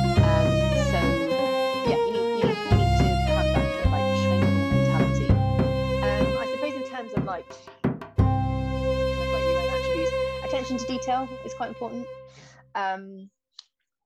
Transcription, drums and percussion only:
0.17 darbuka dum loud
0.17 frame drum medium
0.45 darbuka tek medium
0.45 frame drum medium
1.02 darbuka tek medium
1.02 frame drum medium
1.59 darbuka ka soft
1.87 darbuka tek medium
1.87 frame drum medium
2.16 darbuka ka soft
2.43 darbuka tek medium
2.43 frame drum medium
2.72 darbuka dum medium
2.72 frame drum medium
3.00 darbuka tek medium
3.00 frame drum medium
3.56 darbuka tek medium
3.56 frame drum medium
4.13 darbuka ka soft
4.42 darbuka tek medium
4.42 frame drum medium
4.71 darbuka ka soft
5.00 darbuka tek medium
5.00 frame drum medium
5.29 frame drum medium
5.29 darbuka dum medium
5.59 darbuka tek medium
5.59 frame drum medium
5.90 darbuka ka soft
6.20 darbuka tek medium
6.20 frame drum medium
6.53 darbuka ka soft
6.68 darbuka ka soft
6.84 darbuka ka soft
7.17 darbuka tek medium
7.17 frame drum medium
7.50 darbuka tek medium
7.67 darbuka ka medium
7.84 darbuka tek medium
7.84 frame drum medium
8.01 darbuka ka medium
8.18 darbuka dum medium
8.18 frame drum medium

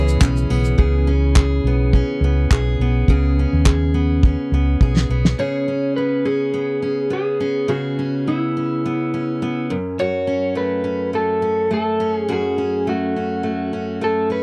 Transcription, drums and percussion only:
0.08 shaker medium
0.21 kick loud
0.21 clap loud
0.21 shaker medium
0.37 shaker soft
0.50 tambourine medium
0.65 shaker soft
0.79 kick medium
1.36 kick loud
1.36 clap loud
1.93 kick medium
2.51 kick loud
2.51 clap loud
3.08 kick medium
3.66 kick loud
3.66 clap loud
4.23 kick loud
4.81 kick loud
4.97 snare medium
5.25 snare medium

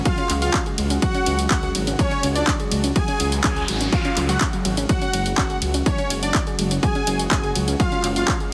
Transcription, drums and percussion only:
0.05 kick loud
0.05 closed hi-hat medium
0.05 ride medium
0.18 closed hi-hat soft
0.30 clap soft
0.30 open hi-hat loud
0.30 ride medium
0.42 closed hi-hat medium
0.54 kick loud
0.54 clap loud
0.54 closed hi-hat medium
0.54 ride medium
0.66 closed hi-hat soft
0.78 open hi-hat medium
0.78 ride medium
0.90 closed hi-hat medium
1.02 kick loud
1.02 closed hi-hat medium
1.02 ride medium
1.15 closed hi-hat soft
1.26 open hi-hat loud
1.26 ride medium
1.39 closed hi-hat medium
1.51 kick loud
1.51 clap loud
1.51 closed hi-hat medium
1.51 ride medium
1.63 closed hi-hat soft
1.75 open hi-hat medium
1.75 ride medium
1.87 closed hi-hat medium
1.99 kick loud
1.99 closed hi-hat medium
1.99 ride medium
2.11 closed hi-hat soft
2.23 open hi-hat loud
2.23 ride medium
2.36 closed hi-hat medium
2.47 kick loud
2.47 clap loud
2.47 closed hi-hat medium
2.47 ride medium
2.60 closed hi-hat soft
2.72 open hi-hat medium
2.72 ride medium
2.84 closed hi-hat medium
2.96 kick loud
2.96 closed hi-hat medium
2.96 ride medium
3.08 closed hi-hat soft
3.20 open hi-hat loud
3.20 ride medium
3.32 closed hi-hat medium
3.44 kick loud
3.44 clap loud
3.44 closed hi-hat medium
3.44 ride medium
3.56 closed hi-hat soft
3.68 open hi-hat medium
3.68 ride medium
3.81 closed hi-hat medium
3.92 kick loud
3.92 closed hi-hat medium
3.92 ride medium
4.05 closed hi-hat soft
4.17 clap soft
4.17 open hi-hat loud
4.17 ride medium
4.29 closed hi-hat medium
4.41 kick loud
4.41 clap loud
4.41 closed hi-hat medium
4.41 ride medium
4.53 closed hi-hat soft
4.65 open hi-hat medium
4.65 ride medium
4.77 closed hi-hat medium
4.89 kick loud
4.89 closed hi-hat medium
4.89 ride medium
5.02 closed hi-hat soft
5.13 open hi-hat loud
5.13 ride medium
5.26 closed hi-hat medium
5.38 kick loud
5.38 clap loud
5.38 closed hi-hat medium
5.38 ride medium
5.50 closed hi-hat soft
5.62 open hi-hat medium
5.62 ride medium
5.74 closed hi-hat medium
5.86 kick loud
5.86 closed hi-hat medium
5.86 ride medium
5.98 closed hi-hat soft
6.10 open hi-hat loud
6.10 ride medium
6.23 closed hi-hat medium
6.34 kick loud
6.34 clap loud
6.34 closed hi-hat medium
6.34 ride medium
6.47 closed hi-hat soft
6.59 open hi-hat loud
6.59 ride medium
6.71 closed hi-hat medium
6.83 kick loud
6.83 closed hi-hat medium
6.83 ride soft
6.95 closed hi-hat soft
7.07 open hi-hat loud
7.07 ride medium
7.19 closed hi-hat medium
7.31 kick loud
7.31 clap loud
7.31 closed hi-hat medium
7.31 ride medium
7.44 closed hi-hat soft
7.55 open hi-hat loud
7.55 ride medium
7.68 closed hi-hat medium
7.80 kick loud
7.80 closed hi-hat medium
7.80 ride medium
7.92 closed hi-hat soft
8.04 clap soft
8.04 open hi-hat loud
8.04 ride medium
8.16 closed hi-hat medium
8.28 kick loud
8.28 clap loud
8.28 closed hi-hat medium
8.28 ride medium
8.40 closed hi-hat soft

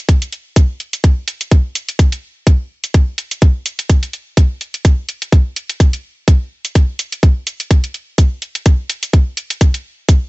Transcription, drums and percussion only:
0.09 kick loud
0.09 closed hi-hat medium
0.22 closed hi-hat medium
0.33 closed hi-hat soft
0.56 kick loud
0.56 closed hi-hat medium
0.80 closed hi-hat soft
0.93 closed hi-hat soft
1.04 kick loud
1.04 closed hi-hat medium
1.28 closed hi-hat medium
1.41 closed hi-hat soft
1.51 kick loud
1.51 closed hi-hat soft
1.75 closed hi-hat medium
1.89 closed hi-hat soft
1.99 kick loud
1.99 closed hi-hat medium
2.12 closed hi-hat soft
2.47 kick loud
2.47 closed hi-hat medium
2.84 closed hi-hat soft
2.94 kick loud
2.94 closed hi-hat medium
3.18 closed hi-hat medium
3.31 closed hi-hat soft
3.42 kick loud
3.42 closed hi-hat soft
3.66 closed hi-hat medium
3.79 closed hi-hat soft
3.90 kick loud
3.90 closed hi-hat medium
4.03 closed hi-hat soft
4.13 closed hi-hat soft
4.37 kick loud
4.37 closed hi-hat medium
4.61 closed hi-hat soft
4.74 closed hi-hat soft
4.85 kick loud
4.85 closed hi-hat medium
5.09 closed hi-hat medium
5.22 closed hi-hat soft
5.32 kick loud
5.32 closed hi-hat soft
5.56 closed hi-hat medium
5.69 closed hi-hat soft
5.80 kick loud
5.80 closed hi-hat medium
5.93 closed hi-hat soft
6.28 kick loud
6.28 closed hi-hat medium
6.65 closed hi-hat soft
6.75 kick loud
6.75 closed hi-hat medium
6.99 closed hi-hat medium
7.12 closed hi-hat soft
7.23 kick loud
7.23 closed hi-hat soft
7.47 closed hi-hat medium
7.60 closed hi-hat soft
7.71 kick loud
7.71 closed hi-hat medium
7.84 closed hi-hat medium
7.94 closed hi-hat soft
8.18 kick medium
8.18 closed hi-hat medium
8.42 closed hi-hat soft
8.55 closed hi-hat soft
8.66 kick loud
8.66 closed hi-hat medium
8.90 closed hi-hat medium
9.03 closed hi-hat medium
9.13 kick medium
9.13 closed hi-hat soft
9.37 closed hi-hat medium
9.50 closed hi-hat soft
9.61 kick loud
9.61 closed hi-hat medium
9.74 closed hi-hat medium
10.09 kick medium
10.09 closed hi-hat medium

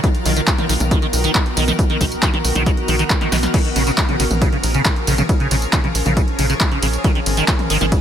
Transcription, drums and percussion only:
0.04 kick loud
0.04 closed hi-hat medium
0.04 tambourine soft
0.15 closed hi-hat soft
0.26 open hi-hat loud
0.26 tambourine medium
0.36 closed hi-hat medium
0.36 tambourine soft
0.47 kick loud
0.47 clap loud
0.47 closed hi-hat medium
0.47 tambourine soft
0.58 closed hi-hat soft
0.58 mid tom medium
0.69 open hi-hat loud
0.69 tambourine medium
0.80 closed hi-hat medium
0.80 mid tom medium
0.80 tambourine soft
0.91 kick loud
0.91 closed hi-hat medium
0.91 tambourine soft
1.02 closed hi-hat soft
1.13 open hi-hat loud
1.13 tambourine medium
1.24 closed hi-hat medium
1.24 tambourine soft
1.35 kick loud
1.35 clap loud
1.35 closed hi-hat medium
1.35 tambourine soft
1.46 closed hi-hat soft
1.57 open hi-hat loud
1.57 tambourine medium
1.68 closed hi-hat medium
1.68 mid tom medium
1.68 tambourine soft
1.79 kick loud
1.79 closed hi-hat medium
1.79 tambourine soft
1.90 closed hi-hat soft
2.01 kick medium
2.01 open hi-hat loud
2.01 tambourine medium
2.12 closed hi-hat medium
2.12 tambourine soft
2.23 kick loud
2.23 clap loud
2.23 closed hi-hat medium
2.23 tambourine soft
2.34 closed hi-hat soft
2.34 mid tom medium
2.45 open hi-hat loud
2.45 tambourine medium
2.55 closed hi-hat medium
2.55 mid tom medium
2.55 tambourine soft
2.66 kick loud
2.66 closed hi-hat medium
2.66 tambourine soft
2.77 closed hi-hat soft
2.88 open hi-hat loud
2.88 tambourine medium
2.99 closed hi-hat medium
2.99 tambourine soft
3.10 kick loud
3.10 clap loud
3.10 closed hi-hat medium
3.10 tambourine soft
3.21 snare medium
3.21 closed hi-hat soft
3.32 snare medium
3.32 open hi-hat loud
3.32 tambourine medium
3.43 snare medium
3.43 closed hi-hat medium
3.43 tambourine soft
3.54 kick loud
3.54 closed hi-hat medium
3.54 crash medium
3.54 ride medium
3.54 tambourine soft
3.65 closed hi-hat soft
3.76 open hi-hat loud
3.76 ride medium
3.76 tambourine medium
3.87 closed hi-hat medium
3.87 tambourine soft
3.98 kick loud
3.98 clap loud
3.98 closed hi-hat medium
3.98 ride medium
3.98 tambourine soft
4.09 closed hi-hat soft
4.09 mid tom medium
4.20 open hi-hat loud
4.20 ride medium
4.20 tambourine medium
4.31 closed hi-hat medium
4.31 mid tom medium
4.31 tambourine soft
4.42 kick loud
4.42 closed hi-hat medium
4.42 ride medium
4.42 tambourine soft
4.53 closed hi-hat soft
4.63 open hi-hat loud
4.63 ride medium
4.63 tambourine medium
4.74 closed hi-hat medium
4.74 tambourine soft
4.85 kick loud
4.85 clap loud
4.85 closed hi-hat medium
4.85 ride medium
4.85 tambourine soft
4.96 closed hi-hat soft
5.07 open hi-hat loud
5.07 ride medium
5.07 tambourine medium
5.18 closed hi-hat medium
5.18 mid tom medium
5.18 tambourine soft
5.29 kick loud
5.29 closed hi-hat medium
5.29 ride medium
5.29 tambourine soft
5.40 closed hi-hat soft
5.51 open hi-hat loud
5.51 ride medium
5.51 tambourine medium
5.62 closed hi-hat medium
5.62 tambourine soft
5.73 kick loud
5.73 clap loud
5.73 closed hi-hat medium
5.73 ride medium
5.73 tambourine soft
5.84 closed hi-hat soft
5.84 mid tom medium
5.95 open hi-hat loud
5.95 ride medium
5.95 tambourine medium
6.06 closed hi-hat medium
6.06 mid tom medium
6.06 tambourine soft
6.17 kick loud
6.17 closed hi-hat medium
6.17 ride medium
6.17 tambourine soft
6.28 closed hi-hat soft
6.39 open hi-hat loud
6.39 ride medium
6.39 tambourine medium
6.50 closed hi-hat medium
6.50 tambourine soft
6.61 kick loud
6.61 clap loud
6.61 closed hi-hat medium
6.61 ride medium
6.61 tambourine soft
6.72 closed hi-hat soft
6.82 open hi-hat loud
6.82 ride medium
6.82 tambourine medium
6.93 closed hi-hat medium
6.93 tambourine soft
7.04 kick loud
7.04 closed hi-hat medium
7.04 ride medium
7.04 tambourine soft
7.15 closed hi-hat soft
7.26 open hi-hat loud
7.26 ride medium
7.26 tambourine medium
7.37 closed hi-hat medium
7.37 tambourine soft
7.48 kick loud
7.48 clap loud
7.48 closed hi-hat medium
7.48 ride medium
7.48 tambourine soft
7.59 closed hi-hat soft
7.59 mid tom medium
7.70 open hi-hat loud
7.70 ride medium
7.70 tambourine medium
7.81 closed hi-hat medium
7.81 mid tom medium
7.81 tambourine soft
7.92 kick loud
7.92 closed hi-hat medium
7.92 ride medium
7.92 tambourine soft

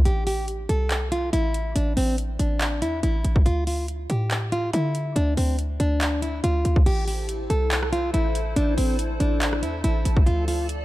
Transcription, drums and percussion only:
0.05 closed hi-hat medium
0.27 open hi-hat medium
0.48 closed hi-hat medium
0.69 closed hi-hat medium
0.91 clap loud
0.91 closed hi-hat medium
1.12 closed hi-hat medium
1.33 closed hi-hat medium
1.54 closed hi-hat medium
1.76 closed hi-hat medium
1.97 open hi-hat medium
2.18 closed hi-hat medium
2.39 closed hi-hat medium
2.61 clap loud
2.61 closed hi-hat medium
2.82 closed hi-hat medium
3.03 closed hi-hat medium
3.25 closed hi-hat medium
3.36 kick loud
3.46 closed hi-hat loud
3.67 open hi-hat medium
3.88 closed hi-hat medium
4.10 closed hi-hat medium
4.31 clap loud
4.31 closed hi-hat medium
4.52 closed hi-hat medium
4.73 closed hi-hat medium
4.95 closed hi-hat medium
5.16 closed hi-hat medium
5.37 open hi-hat medium
5.59 closed hi-hat medium
5.80 closed hi-hat medium
6.01 clap loud
6.01 closed hi-hat medium
6.22 closed hi-hat medium
6.44 closed hi-hat medium
6.65 closed hi-hat medium
6.76 kick medium
6.86 closed hi-hat loud
6.86 crash loud
7.08 open hi-hat medium
7.29 closed hi-hat medium
7.50 closed hi-hat medium
7.71 clap loud
7.71 closed hi-hat medium
7.83 cross-stick loud
7.93 closed hi-hat medium
8.14 closed hi-hat medium
8.35 closed hi-hat medium
8.56 closed hi-hat medium
8.78 open hi-hat medium
8.99 closed hi-hat medium
9.20 closed hi-hat medium
9.41 clap loud
9.41 closed hi-hat medium
9.53 cross-stick medium
9.63 closed hi-hat medium
9.84 closed hi-hat medium
10.05 closed hi-hat medium
10.17 kick loud
10.27 closed hi-hat loud
10.48 open hi-hat medium
10.69 closed hi-hat medium

